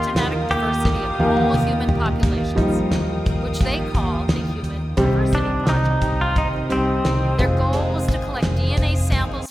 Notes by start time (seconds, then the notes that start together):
Already playing: D#3 A#3 D#4 F4 G4 A#4 F5 G5 D#6
0.15 D#2 D#3 A#3 F4 G4, snare, closed hi-hat
0.51 D#2 A#3 F4 G4, closed hi-hat
0.85 D#3 A#3 F4 G4, kick, snare
1.19 D#2 A#3 D#4 F4 G4 A#4, high tom
1.37 high tom
1.53 D#2 D#3 A#3 F4 G4, mid tom
1.87 D#2 A#3 F4 G4, floor tom
2.06 floor tom
2.22 D#2 D#3 A#3 F4 G4 A#4 F5 G5 D#6, kick, closed hi-hat
2.56 F3 G3 A#3 D#4 F4 G4, kick, closed hi-hat
2.91 D#2, snare, closed hi-hat
3.26 D#2, kick, closed hi-hat
3.60 D#3 A#3 F4 G4, kick, closed hi-hat
3.94 D#2 A#3 F4 G4, kick, closed hi-hat
4.28 D#2 D#3 A#3 F4 G4, snare, closed hi-hat
4.63 D#2, closed hi-hat
4.97 C2 C3 D#3 G3 C4 D#4 G4 C5 G5 D#6, kick, closed hi-hat
5.32 C4 D4 D#4 G4, kick, closed hi-hat
5.66 C2 D#3 C4 D#4 G4, snare, closed hi-hat
6.01 C2 C4 D#4 G4, kick, closed hi-hat
6.21 F4
6.36 C3 D#3 C4 D#4 G4, kick, closed hi-hat
6.69 C2 G3 C4 D#4 G4, closed hi-hat
7.04 C2 D#3 C4 D#4 G4, snare, closed hi-hat
7.39 F1 D#3 G#3 C4 D#4 F4 G#4 F5 G#5, kick, closed hi-hat
7.73 F2 C3 D#3 G#3 C4 G#4, closed hi-hat
8.08 D#3 G#3 C4 G#4, kick, closed hi-hat
8.42 F1 D#3 G#3 C4 G#4, snare, closed hi-hat
8.77 F1 D#3 G#3 C4 G#4, kick, closed hi-hat
9.12 F2 C3 D#3 G#3 C4 G#4, kick, closed hi-hat